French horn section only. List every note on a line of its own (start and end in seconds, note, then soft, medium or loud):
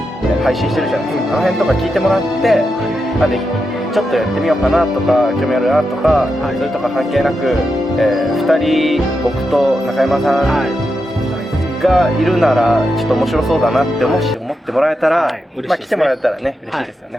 0.00 0.21 B3 medium
0.25 0.97 C4 medium
0.97 1.33 D4 medium
1.33 1.51 E4 medium
1.53 1.70 F4 medium
1.68 3.15 E4 loud
3.18 4.26 B3 medium
4.25 5.71 D4 medium
5.71 6.07 B3 medium
6.07 6.61 C4 medium
6.78 7.15 D4 medium
7.13 7.33 E4 medium
7.32 7.51 F4 medium
7.48 8.95 D4 loud
8.97 10.06 C4 medium
10.06 11.52 E4 medium
11.89 13.31 E4 loud
13.37 14.34 A4 loud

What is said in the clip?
えー配信してるじゃないですか、うん。あの辺とか聞いてもらって、あでちょっとやってみようかなとか、興味あるなとか、はい。それとか関係なく、え2人僕と中山さん、はい。がいるならちょっと面白そうだなってもし思ってもらえたら、まあ、来てもらえたらね嬉しいですよね。